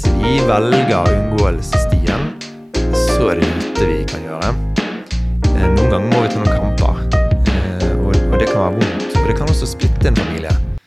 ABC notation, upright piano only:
X:1
M:4/4
L:1/16
Q:"Swing 16ths" 1/4=89
K:Bbmix
V:1 name="Upright piano"
z B c2 f2 e2 z2 e z4 z | z c d2 z2 B z8 z | z B c2 f2 e2 z2 e z4 z | z c d2 z2 B z8 z |]